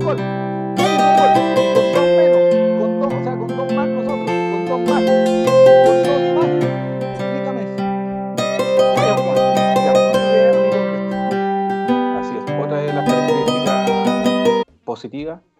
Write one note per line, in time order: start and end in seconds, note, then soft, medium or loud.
0.00 1.92 C3 medium
0.00 0.16 G3 medium
0.00 1.14 E4 soft
0.00 0.20 G4 loud
0.18 0.75 G3 medium
0.77 1.33 G3 medium
0.77 0.97 G4 medium
0.77 0.97 D#5 loud
0.98 1.16 G4 medium
0.98 1.16 D#5 medium
1.15 1.34 E4 soft
1.15 1.35 G4 medium
1.15 1.36 D#5 medium
1.34 1.93 G3 medium
1.34 1.55 E4 medium
1.34 1.55 C5 medium
1.56 1.74 E4 medium
1.56 1.74 C5 medium
1.75 1.94 E4 medium
1.75 1.94 C5 medium
1.93 4.25 F3 medium
1.93 3.12 C5 medium
2.33 4.26 F4 soft
2.51 3.68 A3 medium
3.10 4.25 C3 medium
3.49 5.83 C4 soft
3.69 4.25 A3 medium
4.09 4.26 A4 soft
4.27 6.03 F3 medium
4.27 4.86 A4 medium
4.66 5.06 F4 soft
4.86 6.59 A3 medium
4.86 5.07 C5 loud
5.07 5.26 G4 medium
5.26 5.45 F4 loud
5.44 6.59 C3 medium
5.44 5.66 C5 loud
5.66 5.86 G4 medium
5.84 6.62 C4 soft
5.84 6.03 F4 medium
6.03 6.41 E3 medium
6.03 6.63 F4 medium
6.41 6.62 D3 medium
6.61 8.93 C3 medium
6.61 7.19 G3 medium
6.61 7.01 C4 soft
7.01 10.52 C4 soft
7.19 7.78 G3 medium
7.78 8.37 G3 medium
8.37 9.55 G3 medium
8.37 8.58 D#5 loud
8.59 8.78 C5 medium
8.77 9.34 G4 soft
8.77 8.96 D#5 medium
8.95 11.28 C3 medium
8.95 9.16 D#5 medium
9.17 9.36 C5 medium
9.35 11.11 G4 soft
9.35 9.55 D#5 medium
9.55 10.13 G3 medium
9.55 9.75 D#5 loud
9.76 9.94 C5 loud
9.95 10.14 D#5 loud
10.13 10.72 G3 medium
10.13 11.31 C5 loud
10.53 11.29 E4 soft
10.72 11.31 G3 medium
11.11 11.31 G4 soft
11.31 13.63 G3 medium
11.31 11.69 G4 medium
11.70 12.87 G4 soft
11.88 13.05 B3 medium
12.47 13.63 D3 medium
12.88 13.27 G4 soft
13.06 13.45 B3 medium
13.06 13.28 D#5 loud
13.28 13.47 A#4 medium
13.46 13.64 B3 soft
13.46 13.66 D#5 loud
13.66 14.63 G3 medium
13.66 13.86 D#5 loud
13.87 14.06 A#4 loud
14.05 14.23 B3 soft
14.05 14.24 D#5 medium
14.24 14.63 B3 medium
14.24 14.45 D#5 loud
14.45 14.63 A#4 medium